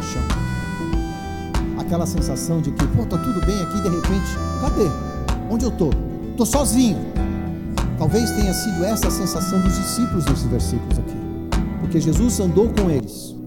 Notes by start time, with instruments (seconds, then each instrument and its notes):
Already playing: steel-string acoustic guitar D4 G4
0.00 steel-string acoustic guitar E3 G3 B3 D4 E4, harmonica A4
0.17 upright bass D2
0.30 upright bass B1, steel-string acoustic guitar E2 B2 E3 G3 C4 D4 E4, harmonica B4, kick, clap
0.47 steel-string acoustic guitar D4
0.61 upright bass E2, steel-string acoustic guitar E3 G3 D4 E4 G4
0.79 steel-string acoustic guitar E3 G3 D4 E4
0.92 upright bass E3, steel-string acoustic guitar B3, harmonica G4, kick
1.11 steel-string acoustic guitar E3 G3 D4 E4
1.23 upright bass E2, steel-string acoustic guitar G4
1.54 upright bass D2, steel-string acoustic guitar E2 B2 E3 G3 B3 D4 E4, kick, clap
1.85 upright bass F#2, steel-string acoustic guitar E3 G3 D4
1.90 steel-string acoustic guitar D4 E4
2.04 steel-string acoustic guitar E3 G3 D4 E4
2.16 upright bass E2, steel-string acoustic guitar E3 G3 C4, kick
2.20 steel-string acoustic guitar E4
2.47 steel-string acoustic guitar E3 G3 C4
2.51 steel-string acoustic guitar E4
2.65 upright bass D2
2.79 upright bass G1, steel-string acoustic guitar E3 G3 C4 E4, kick, clap
3.10 upright bass E2, steel-string acoustic guitar E3 G3 C4 E4 G4, harmonica E5
3.28 steel-string acoustic guitar G3 C4 E4
3.41 upright bass E3, steel-string acoustic guitar C4, kick
3.59 steel-string acoustic guitar G3 C4 E4
3.72 upright bass E2, steel-string acoustic guitar G4
3.89 harmonica D5
4.04 upright bass C2, steel-string acoustic guitar E3 G3 C4 E4, harmonica C5, kick, clap
4.35 upright bass E2, steel-string acoustic guitar E3 G3 C4 E4, harmonica D5
4.39 steel-string acoustic guitar E4
4.54 steel-string acoustic guitar G3 C4 E4
4.67 upright bass D2, steel-string acoustic guitar D3 F#3 A3 C4 F#4, kick
4.98 steel-string acoustic guitar D3 A3 C4 F#4
5.16 upright bass C2
5.29 upright bass A1, steel-string acoustic guitar D3 A3 C4 D4 F#4, kick, clap
5.59 upright bass D2, steel-string acoustic guitar D3 A3 C4 A4
5.64 steel-string acoustic guitar F#4
5.78 steel-string acoustic guitar A3 C4 F#4
5.92 upright bass D3, steel-string acoustic guitar C4, kick
6.08 steel-string acoustic guitar A3 C4 F#4
6.22 upright bass D2, steel-string acoustic guitar A4
6.54 upright bass C2, steel-string acoustic guitar D3 A3 C4 F#4, kick, clap
6.84 upright bass E2, steel-string acoustic guitar D3 A3 C4 D4 F#4
7.02 steel-string acoustic guitar A3 C4 F#4
7.16 upright bass E2, steel-string acoustic guitar E2 B2 E3 G3 B3 D4 E4, kick
7.46 steel-string acoustic guitar E3 G3 B3 D4 E4
7.64 upright bass D2
7.77 upright bass B1, steel-string acoustic guitar E2 B2 E3 G3 D4 E4, kick, clap
8.09 upright bass E2, steel-string acoustic guitar E3 G3 D4 E4 G4, harmonica F#5
8.27 steel-string acoustic guitar E3 G3 D4 E4
8.40 upright bass E3, steel-string acoustic guitar B3, kick
8.58 steel-string acoustic guitar E3 G3 D4 E4
8.71 upright bass E2, steel-string acoustic guitar G4
8.90 harmonica E5
9.03 upright bass D2, steel-string acoustic guitar E2 B2 E3 G3 B3 D4 E4, harmonica D5, kick, clap
9.34 upright bass F#2, steel-string acoustic guitar E3 G3 D4 E4, harmonica E5
9.51 steel-string acoustic guitar E3 G3 D4 E4
9.65 steel-string acoustic guitar E2 B2 E3 G3 B3 D4 E4, upright bass E2, kick
9.96 steel-string acoustic guitar E3 G3 B3 D4 E4
10.14 upright bass D2
10.27 upright bass B1, steel-string acoustic guitar E2 B2 E3 G3 D4 E4, kick, clap
10.58 upright bass E2, steel-string acoustic guitar E3 G3 D4 E4 G4
10.75 steel-string acoustic guitar E3 G3 D4 E4
10.90 upright bass E3, steel-string acoustic guitar B3, kick
11.06 steel-string acoustic guitar E3 G3 D4 E4
11.21 upright bass E2, steel-string acoustic guitar G4
11.53 upright bass D2, steel-string acoustic guitar E2 B2 E3 G3 B3 D4 E4, kick, clap
11.84 upright bass F#2, steel-string acoustic guitar E3 G3 D4 E4
12.01 steel-string acoustic guitar E3 G3 D4 E4
12.15 upright bass E2, steel-string acoustic guitar E3 G3 C4 E4, kick
12.45 steel-string acoustic guitar E3 G3 C4 E4
12.64 upright bass D2
12.77 upright bass G1, steel-string acoustic guitar E3 G3 C4 E4, kick, clap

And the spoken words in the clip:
chão? Aquela sensação de que, pô, tá tudo bem aqui, de repente, cadê? Onde eu tô? Tô sozinho. Talvez tenha sido essa a sensação dos discípulos nesses versículos aqui. Porque Jesus andou com eles